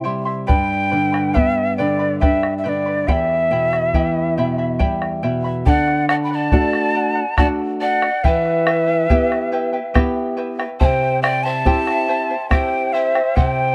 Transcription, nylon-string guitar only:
0.00 0.44 C3 medium
0.06 0.48 G3 soft
0.49 3.04 G2 medium
0.92 1.34 D3 medium
1.36 1.78 B3 medium
1.80 2.21 D3 medium
2.22 2.64 D4 soft
2.66 3.07 D3 medium
3.08 5.62 E2 medium
3.51 3.93 B2 medium
3.94 4.36 E3 soft
4.37 4.79 B2 soft
4.79 5.22 G3 soft
5.23 5.65 B2 soft
5.66 6.50 D3 medium
6.53 7.21 A3 medium
6.53 7.21 D4 soft
6.53 7.21 F#4 medium
7.38 8.07 A3 soft
7.38 8.07 D4 soft
7.38 8.07 F#4 soft
8.24 9.07 E3 medium
9.10 9.78 B3 medium
9.10 9.78 E4 soft
9.10 9.79 G4 medium
9.95 10.63 B3 soft
9.95 10.64 E4 soft
9.95 10.64 G4 medium
10.81 11.64 C3 medium
11.65 12.34 C4 medium
11.65 12.34 E4 soft
11.65 12.34 G4 medium
12.50 13.19 C4 soft
12.50 13.19 E4 soft
12.50 13.20 G4 soft
13.37 13.74 C3 medium

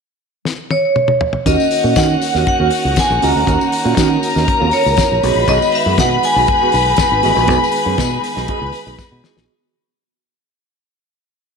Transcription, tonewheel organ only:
1.46 9.45 D#3 medium
1.46 5.19 A#3 medium
1.46 5.19 C#4 medium
1.46 5.19 F#4 medium
5.23 9.45 G#3 medium
5.23 9.45 B3 medium
5.23 7.22 F#4 medium
7.22 9.46 G#4 medium

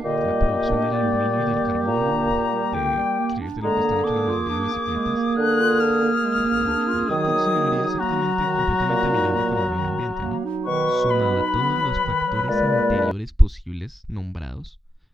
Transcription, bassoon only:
0.04 0.77 A#2 medium
1.87 2.61 A#2 medium
3.64 4.35 D3 medium
5.37 6.10 D3 medium
7.11 7.85 D#3 medium
8.90 9.64 A#2 medium
10.67 11.43 B2 medium
12.49 13.11 A#2 medium

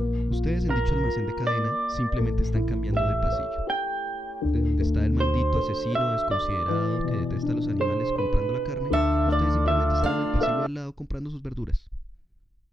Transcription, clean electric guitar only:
0.70 1.46 A#4 medium
1.47 2.17 D5 medium
2.97 3.66 E5 medium
3.70 4.40 G5 medium
5.20 5.95 C5 medium
5.95 6.31 E5 medium
6.31 8.51 D5 medium
7.81 8.18 C5 medium
8.18 8.95 B4 medium
8.94 9.31 E5 medium
9.32 9.67 D5 medium
9.68 10.02 E5 medium
10.06 10.39 F5 medium
10.43 10.66 E5 medium

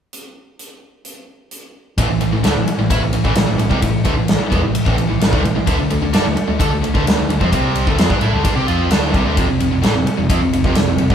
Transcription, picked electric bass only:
1.97 2.08 A1 loud
2.09 2.20 A1 medium
2.21 2.31 A1 medium
2.32 2.43 A1 medium
2.44 2.54 D2 medium
2.55 2.66 A1 medium
2.78 2.89 A1 medium
2.90 3.00 A2 medium
3.00 3.12 A1 medium
3.13 3.24 A1 medium
3.24 3.34 A1 medium
3.35 3.46 A1 medium
3.46 3.57 A1 medium
3.58 3.69 A1 medium
3.71 3.82 C2 medium
3.83 4.04 A1 medium
4.05 4.15 D2 loud
4.16 4.38 A1 medium
4.52 4.61 E2 loud
4.62 4.84 A1 medium
4.87 4.97 A1 medium
4.97 5.07 A1 medium
5.08 5.19 A1 medium
5.19 5.31 A1 medium
5.33 5.43 D2 medium
5.44 5.55 A1 medium
5.55 5.66 A1 medium
5.67 5.78 D2 medium
5.79 5.90 D2 medium
5.91 6.01 D2 medium
6.03 6.13 D2 medium
6.14 6.24 G2 medium
6.26 6.36 D2 medium
6.48 6.59 D2 medium
6.60 6.70 D3 medium
6.73 6.83 D2 medium
6.84 6.94 D2 medium
6.95 7.05 D2 medium
7.07 7.17 D2 medium
7.18 7.29 D2 medium
7.30 7.40 D2 medium
7.41 7.51 F2 medium
7.53 7.85 C2 medium
7.87 7.98 D2 loud
7.99 8.09 F2 loud
8.10 8.21 G2 medium
8.21 8.32 A2 medium
8.33 8.44 D2 loud
8.45 8.55 G2 medium
8.56 8.67 C3 medium
8.68 8.90 F2 medium
8.91 9.13 D2 medium
9.14 9.25 C2 medium
9.25 9.36 D2 medium
9.38 9.48 F1 medium
9.48 9.59 F1 medium
9.60 9.71 F1 medium
9.72 9.82 F1 medium
9.82 9.94 A1 medium
9.95 10.06 F1 medium
10.19 10.29 F1 medium
10.30 10.40 F2 medium
10.42 10.52 F1 medium
10.53 10.64 F1 medium
10.64 10.75 F1 medium
10.77 10.87 F1 medium
10.87 10.98 F1 medium
11.00 11.10 F1 medium
11.10 11.15 G1 medium

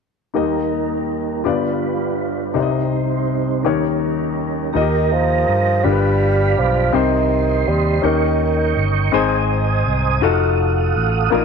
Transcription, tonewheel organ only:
0.34 4.70 G3 soft
0.34 1.44 A#3 soft
0.34 1.44 D#4 soft
0.34 1.44 A#4 soft
1.45 2.54 D4 soft
1.45 2.54 F4 soft
1.45 2.54 B4 soft
2.55 3.64 C4 soft
2.55 4.72 D#4 soft
2.55 3.64 C5 soft
3.63 4.73 C#4 soft
3.63 4.72 A#4 medium
4.73 7.99 G4 medium
4.73 5.83 A#4 soft
4.73 5.83 D#5 soft
4.73 5.82 A#5 medium
5.83 6.92 D5 soft
5.83 6.92 F5 soft
5.83 6.92 B5 medium
6.93 8.02 C5 soft
6.93 10.19 D#5 soft
6.93 8.02 C6 medium
8.04 9.12 A#4 medium
8.04 9.12 G5 medium
8.04 9.12 C#6 medium
9.14 10.22 C5 medium
9.14 10.22 G#5 soft
9.14 11.30 D#6 medium
10.24 11.31 A4 medium
10.24 11.45 F5 medium
10.24 11.31 F#5 medium
11.34 11.45 A#4 soft
11.34 11.45 D#5 soft
11.34 11.45 D#6 medium

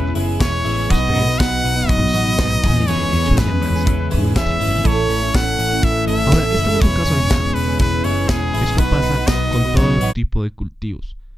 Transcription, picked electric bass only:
0.00 0.11 E1 loud
0.16 0.36 F#1 medium
0.41 0.61 E1 loud
0.65 0.86 A1 medium
0.90 1.11 B1 loud
1.15 1.35 B1 medium
1.40 1.60 B1 loud
1.64 1.85 B1 loud
1.89 2.10 B1 loud
2.14 2.34 A1 medium
2.39 2.59 B1 loud
2.63 3.04 E2 medium
3.13 3.33 E2 medium
3.38 3.58 E2 loud
3.63 3.83 E2 loud
3.87 4.07 E2 loud
4.12 4.32 E2 medium
4.36 4.56 E2 loud
4.60 4.80 G#1 medium
4.85 5.05 A1 loud
5.08 5.29 A1 medium
5.34 5.54 A1 medium
5.59 5.79 A1 loud
5.83 6.03 A1 medium
6.07 6.27 G#1 medium
6.32 6.52 A1 loud
6.57 6.77 F#1 medium
6.82 7.02 E1 loud
7.06 7.26 E1 medium
7.31 7.51 E1 medium
7.55 7.76 E1 medium
7.79 8.00 E1 loud
8.05 8.25 F#1 medium
8.29 8.49 E1 loud
8.54 8.74 A1 medium
8.79 8.99 B1 loud
9.03 9.23 B1 medium
9.27 9.48 B1 loud
9.52 9.72 B1 medium
9.77 9.97 B1 loud
10.01 10.13 A1 medium

